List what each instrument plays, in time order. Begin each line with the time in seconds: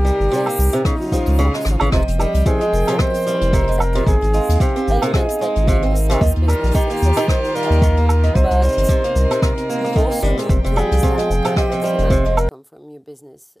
Already playing: sub bass C2, string quartet C3 C4 D#4 A#4, flugelhorn G4
0.05 steel-string acoustic guitar G3, shaker
0.20 sub bass G1, shaker
0.32 steel-string acoustic guitar C3, shaker
0.46 steel-string acoustic guitar A#3, low woodblock
0.59 sub bass C2, shaker
0.73 steel-string acoustic guitar C3
0.85 steel-string acoustic guitar C#3, string quartet C#3 C#4 D#4 F4, flugelhorn D#4, kick, cross-stick, shaker
1.01 shaker
1.04 shaker
1.07 shaker
1.10 steel-string acoustic guitar F3, kick, shaker
1.13 shaker
1.17 shaker
1.25 sub bass C#2, shaker
1.28 shaker
1.39 sub bass C#2, steel-string acoustic guitar C#3, shaker
1.54 steel-string acoustic guitar G#3, cross-stick, shaker
1.65 sub bass G#1, cross-stick, shaker
1.80 sub bass G#1, steel-string acoustic guitar C#3, low woodblock, shaker
1.92 sub bass F1, steel-string acoustic guitar C3, string quartet F3 C4 G5, vibraphone D#5, kick, cross-stick, shaker
2.08 sub bass F1, closed hi-hat, shaker
2.19 steel-string acoustic guitar G3, flugelhorn G4, low woodblock, shaker
2.34 sub bass C2, closed hi-hat, shaker
2.46 steel-string acoustic guitar C3, flugelhorn G#4, kick, shaker
2.61 steel-string acoustic guitar G#3, closed hi-hat, shaker
2.73 sub bass F1, vibraphone A#4, shaker
2.87 steel-string acoustic guitar C3, closed hi-hat, low woodblock, shaker
2.99 steel-string acoustic guitar C3, flugelhorn C5, kick, cross-stick, shaker
3.14 closed hi-hat, shaker
3.27 steel-string acoustic guitar G3, shaker
3.41 sub bass F1, closed hi-hat, shaker
3.53 steel-string acoustic guitar C3, vibraphone A#5, kick, shaker
3.67 steel-string acoustic guitar G#3, closed hi-hat
3.80 flugelhorn A#4, low woodblock, shaker
3.95 steel-string acoustic guitar C3, closed hi-hat, shaker
4.06 sub bass G#1, steel-string acoustic guitar C3, string quartet D#4, flugelhorn G#4, kick, shaker
4.22 sub bass G#1, closed hi-hat, shaker
4.34 steel-string acoustic guitar G#3, vibraphone F5, shaker
4.49 sub bass D#2, closed hi-hat, shaker
4.55 closed hi-hat
4.60 steel-string acoustic guitar C3, flugelhorn G4, kick, closed hi-hat, shaker
4.68 closed hi-hat
4.76 steel-string acoustic guitar C4, closed hi-hat, shaker
4.88 sub bass G#1, shaker
5.02 steel-string acoustic guitar C3, closed hi-hat, low woodblock, shaker
5.08 flugelhorn A#4
5.14 steel-string acoustic guitar C3, flugelhorn G#4, vibraphone D#5, kick, cross-stick, shaker
5.28 closed hi-hat, shaker
5.41 steel-string acoustic guitar G#3, shaker
5.56 sub bass G#1, closed hi-hat, shaker
5.67 steel-string acoustic guitar C3, kick, shaker
5.82 steel-string acoustic guitar C4, closed hi-hat
5.94 vibraphone A#4, shaker
6.10 steel-string acoustic guitar C3, closed hi-hat, shaker
6.21 sub bass D#2, string quartet D#3 F4 G4, steel-string acoustic guitar D#3, kick, shaker
6.36 sub bass D#2, closed hi-hat
6.48 steel-string acoustic guitar G3, flugelhorn A#4, low woodblock, shaker
6.63 sub bass A#1, closed hi-hat, shaker
6.66 closed hi-hat
6.71 steel-string acoustic guitar D#3, flugelhorn G4, vibraphone A#5, kick, closed hi-hat, shaker
6.90 steel-string acoustic guitar A#3, closed hi-hat, shaker
7.02 sub bass D#2, shaker
7.17 steel-string acoustic guitar D#3, closed hi-hat, low woodblock, shaker
7.28 steel-string acoustic guitar D#3, flugelhorn C5, kick, cross-stick, shaker
7.44 closed hi-hat, shaker
7.52 steel-string acoustic guitar G3, flugelhorn A#4, vibraphone F5, closed hi-hat
7.56 shaker
7.61 closed hi-hat
7.62 closed hi-hat
7.70 sub bass D#2, shaker
7.82 steel-string acoustic guitar D#3, kick, shaker
7.97 steel-string acoustic guitar A#3, closed hi-hat
8.08 flugelhorn A#4, low woodblock, shaker
8.24 steel-string acoustic guitar D#3, closed hi-hat, shaker
8.35 sub bass C2, steel-string acoustic guitar C3, string quartet C3 C4 A#4, flugelhorn C5, vibraphone D#5, kick, shaker
8.51 sub bass C2, closed hi-hat, shaker
8.62 steel-string acoustic guitar G3, shaker
8.68 shaker
8.72 shaker
8.77 sub bass G1, closed hi-hat, shaker
8.89 steel-string acoustic guitar C3, kick, shaker
9.04 steel-string acoustic guitar A#3, closed hi-hat, shaker
9.16 sub bass C2, vibraphone A#4, shaker
9.31 steel-string acoustic guitar C3, closed hi-hat, low woodblock, shaker
9.42 steel-string acoustic guitar C3, flugelhorn A#4, kick, cross-stick, shaker
9.57 closed hi-hat, shaker
9.70 steel-string acoustic guitar A#3, shaker
9.84 steel-string acoustic guitar A#3, closed hi-hat, shaker
9.87 closed hi-hat
9.92 steel-string acoustic guitar D#3, vibraphone G5, kick, closed hi-hat
9.98 shaker
10.11 steel-string acoustic guitar A#3, closed hi-hat
10.23 sub bass G1, steel-string acoustic guitar G3, shaker
10.38 steel-string acoustic guitar C3, closed hi-hat, shaker
10.49 sub bass F1, steel-string acoustic guitar C3, string quartet F3 C4 G5, kick, shaker
10.64 sub bass F1, steel-string acoustic guitar C3, closed hi-hat, shaker
10.76 steel-string acoustic guitar G3, flugelhorn G#4, vibraphone F5, low woodblock, shaker
10.92 sub bass C2, closed hi-hat, shaker
11.03 steel-string acoustic guitar C3, kick, shaker
11.18 steel-string acoustic guitar G#3, closed hi-hat, shaker
11.30 sub bass F1, shaker
11.45 steel-string acoustic guitar C3, closed hi-hat, low woodblock, shaker
11.56 steel-string acoustic guitar C3, flugelhorn G4, vibraphone D#5, kick, cross-stick, shaker
11.72 steel-string acoustic guitar C3, closed hi-hat, shaker
11.83 steel-string acoustic guitar G3, flugelhorn C5, shaker
11.98 sub bass F1, closed hi-hat, shaker
12.10 steel-string acoustic guitar C3, kick, shaker
12.25 steel-string acoustic guitar G#3, closed hi-hat
12.37 vibraphone A#4, flugelhorn A#4, low woodblock, shaker